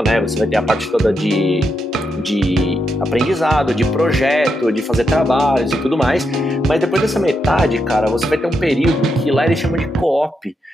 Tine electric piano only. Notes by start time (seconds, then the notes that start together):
0.05 C#4 F4 F#4 A#4
1.31 C#4 F4 F#4 C#5
2.56 C4 D#4 F#4 A#4
3.82 C4 D#4 F#4 C5
5.07 C4 D#4 F4 G#4
6.33 C4 D#4 F4 G#4
7.13 D#4 C5
7.28 D#5
7.45 F4 C#5
7.59 B3 D#4 F4 A#4
8.84 B3 D#4 F4 C5
8.92 C#5